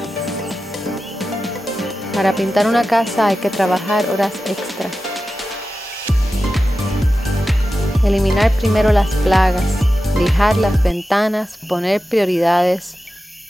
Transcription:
Already playing: G2 G3 A#3 D4 G4 A4 D5 G5, riser
0.04 kick, closed hi-hat
0.15 G2 G3 A#3 D4 A4 D5 F5, closed hi-hat
0.28 G1, snare, open hi-hat
0.39 cross-stick, closed hi-hat
0.50 G2 G3 A#3 D4 A4 D5, kick, snare, closed hi-hat
0.62 closed hi-hat
0.74 G1, cross-stick, open hi-hat
0.85 G2 G3 A#3 D4 A4 C5, closed hi-hat
0.97 kick, closed hi-hat
1.09 closed hi-hat
1.20 G2 G3 A#3 D4 A4 D5, cross-stick, snare, open hi-hat
1.32 G1 F5, closed hi-hat
1.43 G2 G3 A#3 D4 A4 G5, kick, snare, closed hi-hat
1.55 cross-stick, closed hi-hat
1.67 G1 G3 A#3 D4 A4 C5 G5, open hi-hat
1.78 G2 G3 A#3 D4 G4, snare
1.90 kick, closed hi-hat
2.01 G2 G3 A#3 D4 A4 F5, closed hi-hat
2.14 G1 C5, snare, open hi-hat
2.25 closed hi-hat
2.36 G2 G3 A#3 D4 A4, kick, snare, closed hi-hat
2.49 closed hi-hat
2.60 G1, snare, open hi-hat
2.71 G2 G3 A#3 D4 A4 C5
2.83 kick, snare, closed hi-hat
2.95 closed hi-hat
3.06 G2 G3 A#3 D4 A4 D5, snare, open hi-hat
3.18 G1, closed hi-hat
3.29 G2 G3 A#3 D4 A4, kick, snare, closed hi-hat
3.42 closed hi-hat
3.53 G1, snare, open hi-hat
3.64 G2 G3 A#3 D4 A4 C5, closed hi-hat
3.76 kick, snare, closed hi-hat
3.88 D5, closed hi-hat
3.99 G1 G2 G3 A#3 D4 A4 D5, snare, open hi-hat
4.11 closed hi-hat
4.22 G2 G3 A#3 D4 A4 D5, kick, snare, closed hi-hat
4.35 snare, closed hi-hat
4.46 G1, snare, open hi-hat
4.57 G2 G3 A#3 D4 A4 C5, snare, closed hi-hat
4.69 G2 G3 A#3 D4 A4, kick, snare, closed hi-hat
4.81 snare, closed hi-hat
4.93 G2, snare, open hi-hat
5.04 G1 G2 G3 A#3 D4 A4 C5 F5, snare, closed hi-hat
5.15 G2 G3 A#3 D4 A4, kick, snare, closed hi-hat, reverse cymbal
5.28 snare, closed hi-hat
5.39 G1 G2 G3 A#3 D4 A4 D5, snare, open hi-hat
5.51 snare, closed hi-hat
6.09 G3 A#3 D4 A4 D5 G5 D6, kick, closed hi-hat, crash, downlifter, shaker
6.21 closed hi-hat
6.32 G1, open hi-hat, shaker
6.44 G3 A#3 D4 A4 C5 C6, cross-stick, closed hi-hat, shaker
6.55 kick, clap, closed hi-hat, shaker
6.67 closed hi-hat, shaker
6.79 G2 G3 A#3 D4 A4 D5 D6, open hi-hat, shaker
6.90 G1, closed hi-hat, shaker
7.02 G3 A#3 D4 A4 G5 G6, kick, closed hi-hat, shaker
7.14 closed hi-hat, shaker
7.25 G1 G3 A#3 D4 A4 G5 G6, open hi-hat, shaker
7.37 closed hi-hat, shaker
7.48 kick, clap, closed hi-hat, shaker
7.60 G3 A#3 D4 A4 F5 F6, closed hi-hat
7.72 G1, open hi-hat, shaker
7.83 closed hi-hat, shaker
7.95 G3 A#3 D4 D5 D6, kick, closed hi-hat, shaker
8.07 closed hi-hat
8.18 G1, open hi-hat, shaker
8.30 G3 A#3 D4 A4 C5 C6, cross-stick, closed hi-hat, shaker
8.41 kick, clap, closed hi-hat, shaker
8.53 closed hi-hat, shaker
8.65 G2 G3 A#3 D4 A4 D5 D6, open hi-hat, shaker
8.76 G1, closed hi-hat, shaker
8.88 G6, kick, closed hi-hat, shaker
9.00 closed hi-hat, shaker
9.11 G1 G3 A#3 D4 A4 G5 G6, open hi-hat, shaker
9.23 closed hi-hat, shaker
9.34 kick, clap, closed hi-hat, shaker
9.46 G3 A#3 D4 A4 F5 F6, closed hi-hat
9.58 G1, open hi-hat, shaker
9.69 closed hi-hat, shaker
9.81 G3 A#3 D4 A4 D5 D6, kick, closed hi-hat, shaker
9.93 closed hi-hat
10.04 G1, open hi-hat, shaker
10.16 G3 A#3 D4 A4 C5 C6, cross-stick, closed hi-hat, shaker
10.27 kick, clap, closed hi-hat, shaker
10.39 closed hi-hat, shaker
10.51 G2 G3 A#3 D4 A4 D5 D6, open hi-hat, shaker
10.62 G1, closed hi-hat, shaker
10.74 G3 A#3 A4 G5 G6, kick, closed hi-hat, shaker
10.86 closed hi-hat, shaker

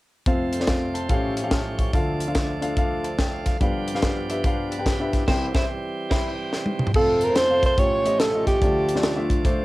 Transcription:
0.26 F1 F2 F3 A3 C4 F4 A4 F5, kick, closed hi-hat
0.53 A4 C5, closed hi-hat
0.60 C4 F4 A4 D5, snare
0.67 A4 D5 F5, kick, snare, closed hi-hat
0.94 A4 C5 A5, closed hi-hat
1.09 A1 A2 F3 A3 C#4 F#4 G4 A4 F5, kick, closed hi-hat
1.14 G4
1.37 closed hi-hat
1.43 C#4 G4 A4 F5
1.51 A5 F6, kick, snare, closed hi-hat
1.78 F5 C#6, kick, closed hi-hat
1.93 D2 D3 F3 A3 D4 F4 A4 F5, kick, closed hi-hat
2.20 closed hi-hat
2.27 D4 F4 A4 F5
2.35 kick, snare, closed hi-hat
2.61 D4 F4 A4 F5, closed hi-hat
2.77 D4 F4 A4 F5, kick, closed hi-hat
3.04 C5 A5, closed hi-hat
3.18 G5 A5, kick, snare, closed hi-hat
3.33 F5
3.46 A4 F5, kick, snare, closed hi-hat
3.60 G1 G2 F3 B3 D4 G4 B4 F5, kick, closed hi-hat
3.88 closed hi-hat
3.94 D4 G4 B4 F5, snare
4.02 kick, snare, closed hi-hat
4.29 D4 G4 B4 E5, closed hi-hat
4.44 D4 G4 B4 F5, kick, closed hi-hat
4.71 B4 D5, closed hi-hat
4.78 D4 G4 B4 G5
4.86 G4 B4, kick, snare, closed hi-hat
5.00 D4 G4 B4 E5
5.13 E4 G4, kick, snare, closed hi-hat
5.28 C2 C3 E3 G3 C4 E4 G4 C5 G5, kick, snare, crash
5.55 E4 G4 C5 E5, kick, snare
6.11 E4 G4 C5 G5, kick, snare, crash
6.53 snare
6.66 high tom
6.79 mid tom
6.87 floor tom
6.94 F1 F2 F3 A3 C4 F4 A4 F5, kick, crash
7.21 A#4, closed hi-hat
7.29 C4 F4 A4 C5
7.36 C5, snare, closed hi-hat
7.49 C4 F4 A4 F5
7.63 C5, kick, closed hi-hat
7.77 A1 A2 F3 A3 C4 F4 G4 C#5, kick, closed hi-hat
7.83 C#4
8.04 A3 F4 G4 D#5, closed hi-hat
8.20 A4, snare, closed hi-hat
8.33 A3 F4 G4 D#5
8.47 G4, kick, snare, closed hi-hat
8.61 D2 D3 F3 A3 D4 F4 G#4 D5, kick, closed hi-hat
8.67 A4
8.89 closed hi-hat
8.95 A3 D4 F4 D5, snare
9.03 snare, closed hi-hat
9.16 A3 D4 F4 E5
9.30 kick, closed hi-hat
9.45 A3 D4 F4 C5, kick, closed hi-hat

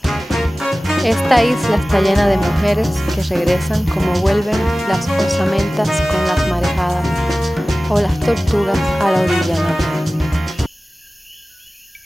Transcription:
0.04 D#2 G#2 C#3 F#3 G#3 A#3 C#4 F4 G#4, kick, crash, high conga, low conga, shekere
0.08 G#3
0.18 snare
0.30 D#2 A#2 D#3 F3 F#3 G#3 A#3 C#4 F4 F#4 A#4, snare, closed hi-hat, high conga, low conga, shekere
0.35 A#3
0.45 kick, shekere
0.57 C#3 C#4 C#5, closed hi-hat, high conga
0.71 C#3, snare, closed hi-hat, high conga, shekere
0.84 F#2 D#3 F#3 A#3 C#4 D#4 F4, snare, open hi-hat, shekere
0.89 D#4 D#5
0.97 D#3 G#3 C#4 F#4, snare, shekere
1.10 F#2 C#3 C#4 C#5, closed hi-hat, high conga, shekere
1.25 high conga
1.36 C#3 D#3 F#3 A#3 C#4 F4, kick, snare, closed hi-hat, shekere
1.51 D#3 G#3 C#4 F#4, closed hi-hat, shekere
1.63 A#2 A#3 A#4, closed hi-hat, high conga, shekere
1.68 A#3
1.77 C#3 A#3 C#4 F4, kick
1.89 D#2 G#2 D#3 F#3 G#3 A#3 C#4 F4 G#4, kick, closed hi-hat, high conga, shekere
2.04 snare, shekere
2.15 A#1 C#3 D#3 G#3 C#4 F#4, kick, closed hi-hat, high conga, low conga, shekere
2.41 D#2 F3 F#3 A#3 C#4 F4, snare, closed hi-hat, high conga, low conga, shekere
2.56 A#3 C#4 F4, kick, snare, closed hi-hat, high conga, shekere
2.67 closed hi-hat, high conga
2.83 C#3 D#3 G#3 C#4 F#4, high conga, shekere
2.94 C#2 F#3 A#3 C#4 F4, open hi-hat, shekere
3.08 D#3, snare, closed hi-hat, shekere
3.19 D#2, closed hi-hat, high conga, shekere
3.34 D#3 G#3 C#4 F#4, muted fingered electric bass stroke, snare, high conga
3.46 D#2 C#3 F#3 A#3 C#4 F4, kick, snare, closed hi-hat, shekere
3.60 snare, shekere
3.73 closed hi-hat, high conga, shekere
3.87 D#3 A#3 C#4 F4, muted clean electric guitar stroke, kick, snare, closed hi-hat
4.00 D#2 D#3 F#3 G#3 A#3 C#4 F4 F#4, kick, closed hi-hat, high conga, shekere
4.15 F#2, shekere
4.25 D#2 G#2 C#3 G#3 G#4, kick, closed hi-hat, high conga, low conga, shekere
4.30 G#3
4.40 snare
4.52 D#2 A#2 D#3 F3 F#3 G#3 A#3 C#4 F4 F#4 A#4, snare, closed hi-hat, high conga, low conga, shekere
4.67 A#3 C#4 F4, kick, shekere
4.79 closed hi-hat, high conga
4.92 C#3, snare, closed hi-hat, high conga, shekere
5.05 F#2 C#3 F#3 A#3 C#4 F4 C#5, open hi-hat, shekere
5.19 D#3 G#3 C#4 F#4, snare, shekere
5.32 F#2, closed hi-hat, high conga, shekere
5.46 snare, high conga
5.58 C#3 D#3 F#3 A#3 C#4 F4, kick, snare, closed hi-hat, shekere
5.72 D#3 G#3 C#4 F#4, closed hi-hat, shekere
5.84 D#3 D#4 D#5, closed hi-hat, high conga, shekere
5.98 C#3, kick
6.10 D#2 D#3 F#3 A#3 C#4 F4, kick, snare, closed hi-hat, high conga, shekere
6.26 shekere
6.36 A#1 C#3 D#3 G#3 C#4 D#4 F#4 D#5, kick, closed hi-hat, high conga, low conga, shekere
6.40 D#4
6.63 D#2 C#3 F3 F#3 A#3 C#4 F4 C#5, snare, closed hi-hat, high conga, low conga, shekere
6.77 A#2 A#3 A#4, kick, closed hi-hat, shekere
6.81 A#3
6.90 closed hi-hat, high conga
7.03 C#3 D#3 G#3 C#4 F#4, snare, high conga, shekere
7.15 C#2 F#3 A#3 C#4 F4, closed hi-hat, shekere
7.29 D#3, snare, closed hi-hat, shekere
7.41 D#2, closed hi-hat, high conga, shekere
7.57 D#3 G#3 C#4 F#4, muted fingered electric bass stroke, high conga
7.68 D#2 C#3 F#3 A#3 C#4 F4 A#5, kick, snare, closed hi-hat, shekere
7.83 snare, shekere
7.95 F#5, closed hi-hat, high conga, shekere
8.09 C#3 D#3, kick, snare, closed hi-hat
8.21 D#2 D#3 F#3 G#3 A#3 C#4 F4 F#4 D#5, kick, closed hi-hat, high conga, shekere
8.36 F#2, shekere
8.47 D#2 A#2 C#3 A#3, kick, closed hi-hat, high conga, low conga, shekere
8.51 A#3 A#4
8.73 D#2 C#3 D#3 F3 F#3 G#3 A#3 C#4 F4 F#4 C#5, snare, closed hi-hat, high conga, low conga, shekere
8.77 C#4
8.87 A#3 C#4 F4, kick, snare, shekere
9.00 D#3 D#4, closed hi-hat, high conga
9.04 D#4 D#5
9.15 C#3, closed hi-hat, high conga, shekere
9.26 F#2 F#3 A#3 C#4 F4 F#4 F#5, snare, open hi-hat, shekere
9.30 F#3 F#4
9.41 D#3 G#3 C#4 F#4, snare, shekere
9.53 F#2 D#4 D#5, closed hi-hat, high conga, shekere
9.57 D#3 D#4
9.69 high conga
9.79 C#3 D#3 F#3 A#3 C#4 F4, kick, snare, closed hi-hat, shekere
9.92 D#3 G#3 C#4 F#4, snare, closed hi-hat, shekere
10.06 closed hi-hat, high conga, shekere
10.20 C#3 A#3 C#4 F4, kick, snare
10.32 D#2 D#3 F#3 A#3 C#4 F4, kick, closed hi-hat, high conga, shekere
10.47 snare, shekere
10.58 A#1 A#2 C#3 D#3 G#3 A#3 C#4 F#4 A#4, kick, closed hi-hat, high conga, low conga, shekere
10.63 A#3

